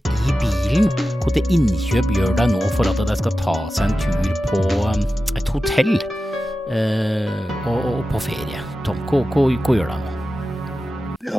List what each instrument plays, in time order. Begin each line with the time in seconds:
0.05 808-style bass B1, analog polysynth D2 C#3 F#3, ambient pad B3 C#4 C#5, harp B4, closed hi-hat
0.17 closed hi-hat
0.28 808-style bass B1, harp D5, closed hi-hat
0.40 closed hi-hat
0.52 harp D5, closed hi-hat
0.63 closed hi-hat
0.75 harp C#5, closed hi-hat
0.83 808-style bass B2, closed hi-hat
0.91 closed hi-hat
0.98 snare, clap, closed hi-hat
1.10 closed hi-hat
1.21 808-style bass B1, closed hi-hat
1.29 closed hi-hat
1.37 closed hi-hat
1.45 closed hi-hat
1.56 closed hi-hat
1.68 closed hi-hat
1.91 808-style bass B1, harp B4, closed hi-hat
2.03 closed hi-hat
2.15 harp D5, closed hi-hat
2.26 808-style bass B1, closed hi-hat
2.38 harp D5, closed hi-hat
2.49 808-style bass F#2, closed hi-hat
2.61 harp C#5, closed hi-hat, open hi-hat
2.69 808-style bass B1, closed hi-hat
2.76 closed hi-hat
2.84 snare, clap, closed hi-hat
2.96 closed hi-hat
3.07 closed hi-hat
3.15 808-style bass F#2, closed hi-hat
3.23 closed hi-hat
3.31 closed hi-hat
3.42 closed hi-hat
3.54 harp B4, closed hi-hat
3.77 808-style bass E1, analog polysynth E2 D3 G3, ambient pad G3 E4 D5, harp E5, closed hi-hat
3.89 closed hi-hat
4.00 808-style bass E1, harp D5, closed hi-hat
4.12 closed hi-hat
4.24 808-style bass E2, harp D5, closed hi-hat
4.35 closed hi-hat
4.47 harp B4, closed hi-hat
4.55 808-style bass E2, closed hi-hat
4.63 closed hi-hat
4.70 snare, clap, closed hi-hat
4.82 closed hi-hat
4.94 808-style bass E1, closed hi-hat
5.01 closed hi-hat
5.09 closed hi-hat
5.17 closed hi-hat
5.29 closed hi-hat
5.40 closed hi-hat
5.63 harp G4
5.87 harp D5
6.10 harp D5
6.33 harp C#5
7.27 harp B4
7.49 analog polysynth D2 C#3 F#3, harp B4